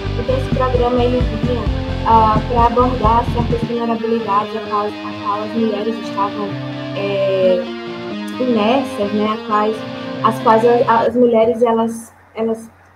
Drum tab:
HH |--o-o-o-o-o-o-o-|o-o-o-o-o-o-----|----------------|----------------|
SD |----o-------o---|----o-------oooo|----------------|----------------|
BD |------o---o---o-|------o---o-----|----------------|----------------|

HH |----------------|----------------|
SD |----------------|----------------|
BD |----------------|----------------|